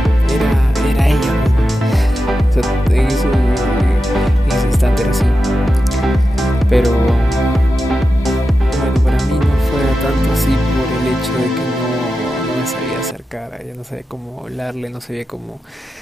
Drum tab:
HH |-o-o-o-o|-o-o-o-o|-o-o-o-o|-o-o-o-o|
FT |--------|--------|--------|--------|
BD |o-o-o-o-|o-o-o-o-|o-o-o-o-|o-o-o-o-|

HH |-o-o-ooo|--------|--------|
FT |--------|o-------|--------|
BD |o-o-o-o-|o-------|--------|